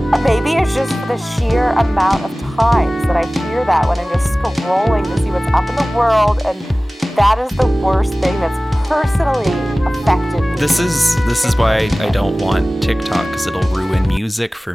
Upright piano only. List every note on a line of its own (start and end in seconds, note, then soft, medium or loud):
0.00 0.27 D3 medium
0.00 0.27 G3 medium
0.00 0.28 C4 medium
0.00 0.28 F4 medium
0.26 1.47 E3 medium
0.26 1.48 A3 medium
0.26 1.48 D4 medium
0.30 1.49 G4 medium
1.48 2.69 E3 medium
1.48 2.70 A3 medium
1.48 2.71 D4 medium
1.48 2.71 F#4 medium
2.71 4.82 E3 medium
2.71 4.83 A3 medium
2.71 4.83 D4 medium
2.71 4.84 F#4 medium
4.84 7.26 E3 medium
4.84 7.27 A3 medium
4.84 7.28 D4 medium
4.84 7.28 F#4 medium
7.60 9.41 E3 medium
7.60 9.42 A3 medium
7.60 9.43 D4 medium
7.60 9.43 G4 medium
9.45 10.07 D3 medium
9.45 10.07 G#3 medium
9.45 10.07 C4 medium
9.45 10.08 F4 medium
10.05 12.16 E3 medium
10.05 12.17 A3 medium
10.05 12.18 D4 medium
10.05 12.18 F#4 medium
12.20 12.48 E3 medium
12.20 12.49 A3 medium
12.20 12.51 D4 medium
12.20 12.52 G4 medium
12.50 14.17 E3 medium
12.50 14.17 A3 medium
12.50 14.17 D4 medium
12.50 14.17 F#4 medium